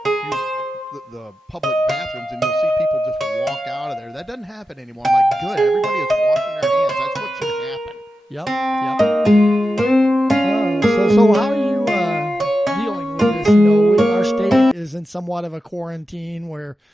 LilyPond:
<<
  \new Staff \with { instrumentName = "Cuban tres" } { \time 4/4 \key f \minor \tempo 4 = 114 aes'8 c''4 r4. ees''8 f''8~ | f''8 ees''4. des''8 f''4 r8 | r4. g''8 f''8 aes'8 c''8 ees''8 | e''8 des''8 c''8 b'8 bes'4 r4 |
c'4 ees'8 f'4 c''4 f'8~ | f'8 aes'4 des'4 f'4 des''8 | des'4 f'8 aes'4 des''4 e'8 | }
  \new Staff \with { instrumentName = "Nylon-string guitar" } { \time 4/4 \key f \minor r1 | r1 | r1 | r1 |
r4 bes8 aes4 c'4 des'8~ | des'8 bes8 aes2 r4 | r4 bes8 aes4 bes4 c'8 | }
>>